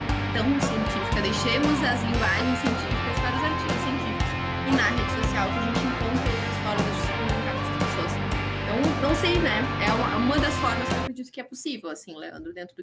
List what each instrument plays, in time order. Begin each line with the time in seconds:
0.09 picked electric bass G1, distorted electric guitar G2 D3 G3 A#3 D4 A#4, kick, ride bell
0.60 picked electric bass G1, lead electric guitar D5, snare, ride bell
0.85 picked electric bass G1, distorted electric guitar G2 D3 G3 A#3 D4 A#4, kick
0.99 lead electric guitar A#4
1.12 picked electric bass D2, lead electric guitar C5, kick, ride bell
1.27 snare
1.36 picked electric bass G1, lead electric guitar D5, snare
1.63 picked electric bass C2, distorted electric guitar G2 D3 G3 A#3 D4 A#4, snare, ride bell
1.88 picked electric bass G1
2.14 picked electric bass F1, distorted electric guitar F3 C4 F4 A4, kick, crash
2.40 lead electric guitar F5
2.65 picked electric bass F1, snare, ride bell
2.86 lead electric guitar D5
2.91 picked electric bass F1, distorted electric guitar F3 C4 F4 A4, kick
3.11 lead electric guitar C5
3.17 picked electric bass F1, kick, ride bell
3.32 snare
3.36 lead electric guitar C5
3.43 picked electric bass F1, snare
3.67 picked electric bass F1, distorted electric guitar F3 C4 F4 A4, snare, ride bell
3.93 picked electric bass F1
4.19 picked electric bass F1, distorted electric guitar F3 C4 F4 A4, kick, ride bell
4.70 picked electric bass F1, lead electric guitar D5, snare, ride bell
4.97 picked electric bass F1, distorted electric guitar F3 C4 F4 A4, kick
5.09 lead electric guitar C5
5.21 picked electric bass C2, lead electric guitar C5, kick, ride bell
5.38 snare
5.47 picked electric bass F1, lead electric guitar F5
5.51 snare
5.73 picked electric bass A#1, distorted electric guitar F3 C4 F4 A4, snare, ride bell
6.01 picked electric bass F1, kick
6.15 snare
6.25 picked electric bass G1, distorted electric guitar G2 D3 G3 A#3 D4 A#4, kick, crash
6.77 picked electric bass G1, lead electric guitar D5, snare, ride bell
7.03 picked electric bass G1, distorted electric guitar G2 D3 G3 A#3 D4 A#4, kick
7.12 lead electric guitar A#4
7.26 picked electric bass G1, lead electric guitar C5, kick, ride bell
7.52 picked electric bass G1, lead electric guitar D5
7.56 snare
7.79 picked electric bass G1, distorted electric guitar G2 D3 G3 A#3, snare, ride bell
7.84 distorted electric guitar D4 A#4
8.06 picked electric bass G1
8.31 picked electric bass G1, distorted electric guitar G2 D3 G3 A#3 D4 A#4, kick, ride bell
8.83 picked electric bass G1, snare, ride bell
8.88 lead electric guitar D5
9.08 picked electric bass G1, distorted electric guitar G2 D3 G3 A#3 D4 A#4, kick
9.25 lead electric guitar A#4
9.34 picked electric bass D2, lead electric guitar C5, kick, ride bell
9.60 picked electric bass G1, lead electric guitar D5, snare
9.85 picked electric bass C2, distorted electric guitar G2 D3 G3 A#3 D4, lead electric guitar D5, snare, ride bell
9.89 distorted electric guitar A#4
10.12 picked electric bass G1
10.37 picked electric bass F1, distorted electric guitar F3 C4 F4 A4, lead electric guitar C5, kick, crash
10.64 lead electric guitar C5
10.88 picked electric bass F1, snare, ride bell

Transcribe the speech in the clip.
tão científica, deixemos as linguagens científicas para os artigos científicos. E na rede social que a gente encontre outras formas de se comunicar com essas pessoas. Então, não sei, né? É uma, uma das formas que eu acredito que é possível, assim, Leandro, dentro do